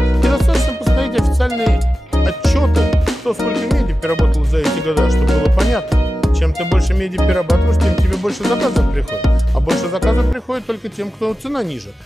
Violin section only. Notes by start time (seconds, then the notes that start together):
0.24 C#5
0.55 D#5
0.87 D#5
1.50 F5
2.13 D#5
2.44 C#5
2.76 D#5
3.39 D#5
4.02 D#5
4.66 C#5
4.97 B4
5.29 C#5
5.60 D#5
5.92 D#5
6.55 F5
7.18 D#5
7.50 C#5
7.81 D#5
8.44 D#5
9.08 D#5
9.71 C#5
10.02 B4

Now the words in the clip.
И достаточно посмотреть официальные отчеты, кто сколько меди переработал за эти года, чтобы было понятно. Чем ты больше меди перерабатываешь, тем тебе больше заказов приходит. А больше заказов приходит только тем, кто цена ниже.